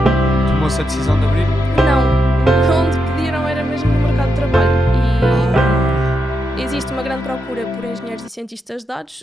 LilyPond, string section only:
\new Staff \with { instrumentName = "String section" } { \time 4/4 \key c \major \tempo 4 = 87 << { <g e'>2.~ <g e'>8 <a f'>8~ | <a f'>1 | <c g e'>1 | } \\ { c'1~ | c'1 | r1 | } >> }